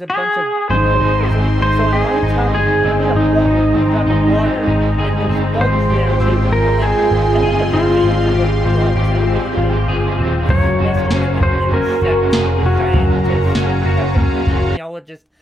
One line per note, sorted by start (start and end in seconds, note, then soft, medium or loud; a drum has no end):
0.10 0.70 G#4 medium
0.69 0.97 G#1 medium
0.69 1.00 G#2 medium
0.69 1.00 D#3 medium
0.69 10.46 G#3 medium
0.69 1.01 G#3 medium
0.69 1.01 C4 medium
0.69 1.00 D#4 medium
0.69 0.98 G#4 medium
0.69 5.56 C5 medium
0.69 1.27 C5 medium
0.69 5.56 D#5 medium
0.69 3.12 C6 medium
1.00 1.27 G#1 medium
1.00 1.31 C4 soft
1.00 1.31 D#4 soft
1.00 1.31 G#4 medium
1.05 1.30 G#3 soft
1.30 1.58 G#1 medium
1.30 1.61 G#2 medium
1.30 1.61 D#3 medium
1.30 1.62 G#3 medium
1.30 1.62 C4 medium
1.30 1.62 D#4 medium
1.30 1.60 G#4 medium
1.61 2.02 G#1 medium
1.61 1.92 C4 soft
1.61 1.93 D#4 soft
1.61 1.92 G#4 soft
1.61 1.93 C5 medium
1.66 1.90 G#3 soft
1.92 2.22 G#3 medium
1.92 2.23 C4 medium
1.92 2.23 D#4 medium
1.92 2.53 G#4 medium
1.96 2.21 G#4 medium
2.22 2.50 G#1 medium
2.22 2.54 C4 soft
2.22 2.54 D#4 soft
2.22 2.53 G#4 soft
2.27 2.53 G#3 soft
2.53 2.80 G1 medium
2.53 2.84 D#3 medium
2.53 2.84 G#3 medium
2.53 2.85 C4 medium
2.53 2.84 D#4 medium
2.53 3.17 G#4 medium
2.53 2.82 G#4 medium
2.83 3.11 G1 medium
2.83 3.15 C4 soft
2.83 3.15 D#4 soft
2.83 3.14 G#4 medium
2.88 3.14 G#3 soft
3.14 3.42 G#1 medium
3.14 3.45 G#2 medium
3.14 3.45 D#3 medium
3.14 3.45 G#3 medium
3.14 3.46 C4 medium
3.14 4.95 D#4 medium
3.14 3.44 D#4 medium
3.14 3.43 G#4 medium
3.14 5.58 A#5 medium
3.44 3.72 G#1 medium
3.44 3.76 C4 soft
3.44 3.76 D#4 medium
3.44 3.75 G#4 medium
3.49 3.76 G#3 soft
3.75 4.03 G#1 medium
3.75 4.06 G#2 medium
3.75 4.06 D#3 medium
3.75 4.07 G#3 medium
3.75 4.07 C4 medium
3.75 4.06 D#4 medium
3.75 4.04 G#4 medium
4.05 4.47 G#1 medium
4.05 4.37 C4 soft
4.05 4.38 D#4 soft
4.05 4.36 G#4 soft
4.11 4.35 G#3 soft
4.36 4.67 G#3 medium
4.36 4.68 C4 medium
4.36 4.67 D#4 medium
4.41 4.65 G#4 medium
4.66 4.95 G#1 medium
4.66 4.98 C4 soft
4.66 4.98 D#4 medium
4.66 4.98 G#4 soft
4.71 4.97 G#3 soft
4.98 5.25 G1 medium
4.98 5.29 D#3 medium
4.98 5.29 G#3 medium
4.98 5.29 C4 medium
4.98 5.29 D#4 medium
4.98 5.27 G#4 medium
5.28 5.56 G1 medium
5.28 5.60 C4 medium
5.28 5.60 D#4 medium
5.28 5.59 G#4 medium
5.33 5.59 G#3 soft
5.59 5.86 G#1 medium
5.59 5.90 G#2 medium
5.59 5.90 F3 medium
5.59 5.90 G#3 medium
5.59 5.91 C4 medium
5.59 10.45 F4 medium
5.59 5.90 G4 medium
5.59 5.88 G#4 medium
5.59 6.52 C5 medium
5.59 8.02 G5 medium
5.59 10.45 C6 medium
5.89 6.17 G#1 medium
5.89 6.20 C4 soft
5.89 6.21 G4 medium
5.89 6.20 G#4 soft
5.94 6.20 G#3 soft
6.19 6.47 G#1 loud
6.19 6.51 G#2 medium
6.19 6.51 F3 medium
6.19 6.51 G#3 medium
6.19 6.52 C4 medium
6.19 6.51 G4 medium
6.19 6.49 G#4 medium
6.50 6.91 G#1 medium
6.50 6.81 C4 soft
6.50 6.82 G4 soft
6.50 6.81 G#4 soft
6.50 6.83 A#4 medium
6.55 6.79 G#3 soft
6.80 7.12 G#3 medium
6.80 7.13 C4 medium
6.80 7.77 G#4 medium
6.85 7.10 G#4 medium
7.11 7.39 G#1 loud
7.11 7.43 C4 soft
7.11 7.42 G#4 medium
7.16 7.42 G#3 soft
7.42 7.69 G1 medium
7.42 7.73 F3 medium
7.42 7.74 G#3 medium
7.42 7.74 C4 medium
7.42 7.71 G#4 medium
7.72 8.00 G1 medium
7.72 8.04 C4 soft
7.72 8.92 F4 medium
7.72 8.04 G4 medium
7.72 8.04 G#4 medium
7.77 8.03 G#3 soft
8.03 8.31 G#1 medium
8.03 8.34 G#2 medium
8.03 8.35 F3 medium
8.03 8.35 G#3 medium
8.03 8.35 C4 medium
8.03 8.34 G4 medium
8.03 8.32 G#4 medium
8.03 14.78 F5 medium
8.34 8.62 G#1 medium
8.34 8.65 C4 soft
8.34 8.66 G4 soft
8.34 8.65 G#4 medium
8.39 8.65 G#3 soft
8.64 8.92 G#1 medium
8.64 8.96 G#2 medium
8.64 8.96 F3 medium
8.64 8.96 G#3 medium
8.64 8.97 C4 medium
8.64 8.96 G4 medium
8.64 8.94 G#4 medium
8.95 9.36 G#1 medium
8.95 9.26 C4 soft
8.95 9.27 G4 soft
8.95 9.26 G#4 medium
9.00 9.24 G#3 soft
9.25 9.57 G#3 medium
9.25 9.58 C4 medium
9.25 9.57 G4 medium
9.30 9.55 G#4 medium
9.56 9.84 G#1 medium
9.56 9.88 C4 soft
9.56 9.73 F4 soft
9.56 9.88 G4 soft
9.56 9.87 G#4 soft
9.61 9.88 G#3 soft
9.73 10.55 G4 soft
9.88 10.15 G1 medium
9.88 10.19 F3 medium
9.88 10.19 G#3 medium
9.88 10.19 C4 medium
9.88 10.18 G4 medium
9.88 10.17 G#4 medium
10.18 10.45 D#1 medium
10.18 10.50 C4 medium
10.18 10.50 G4 medium
10.18 10.49 G#4 medium
10.23 10.49 G#3 soft
10.49 10.76 F#1 medium
10.49 10.80 F#3 medium
10.49 10.80 A#3 medium
10.49 10.81 C#4 medium
10.49 14.78 F#4 medium
10.49 10.81 F#4 medium
10.49 10.78 G#4 medium
10.49 14.78 A#4 medium
10.49 11.14 C#5 medium
10.49 14.78 A#5 medium
10.49 kick loud
10.49 floor tom loud
10.79 11.07 F#1 loud
10.79 11.11 F#4 soft
10.79 11.10 G#4 medium
10.84 11.11 C#4 soft
10.95 floor tom medium
11.10 11.37 F#1 medium
11.10 11.41 F#3 medium
11.10 11.42 A#3 medium
11.10 11.42 C#4 medium
11.10 11.42 F#4 medium
11.10 11.40 G#4 medium
11.10 11.42 C5 medium
11.10 snare medium
11.41 11.81 F#1 medium
11.41 11.73 F#4 soft
11.41 11.72 G#4 soft
11.41 11.73 C5 medium
11.41 kick medium
11.41 floor tom medium
11.46 11.72 C#4 soft
11.71 12.02 A#3 medium
11.71 12.03 C#4 soft
11.71 12.03 F#4 medium
11.71 12.67 A#4 medium
11.71 floor tom medium
11.76 12.01 G#4 medium
12.02 12.29 F#1 medium
12.02 12.34 F#4 soft
12.02 12.33 G#4 soft
12.07 12.33 C#4 soft
12.32 12.60 F1 medium
12.32 12.63 F#3 medium
12.32 12.64 A#3 medium
12.32 12.64 C#4 medium
12.32 12.64 F#4 medium
12.32 12.61 G#4 medium
12.32 snare loud
12.63 12.90 F1 medium
12.63 12.95 F#4 soft
12.63 13.83 F#4 medium
12.63 12.94 G#4 medium
12.63 floor tom medium
12.68 12.94 C#4 soft
12.79 floor tom medium
12.94 13.21 F#1 medium
12.94 13.25 F#3 medium
12.94 13.25 A#3 medium
12.94 13.26 C#4 medium
12.94 13.26 F#4 medium
12.94 13.23 G#4 medium
12.94 kick loud
12.94 floor tom loud
13.24 13.52 F#1 medium
13.24 13.56 F#4 soft
13.24 13.55 G#4 medium
13.29 13.55 C#4 soft
13.40 floor tom medium
13.54 13.82 F#1 medium
13.54 13.85 F#3 medium
13.54 13.86 A#3 medium
13.54 13.86 C#4 medium
13.54 13.86 F#4 medium
13.54 13.84 G#4 medium
13.54 snare medium
13.85 14.26 F#1 medium
13.85 14.17 F#4 soft
13.85 14.16 G#4 soft
13.85 floor tom medium
13.90 14.16 C#4 soft
14.16 14.47 A#3 medium
14.16 14.48 C#4 medium
14.16 14.48 F#4 medium
14.16 kick medium
14.16 floor tom medium
14.21 14.45 G#4 medium
14.46 14.74 F#1 medium
14.46 14.78 F#4 soft
14.46 14.77 G#4 medium
14.46 kick medium
14.51 14.78 C#4 soft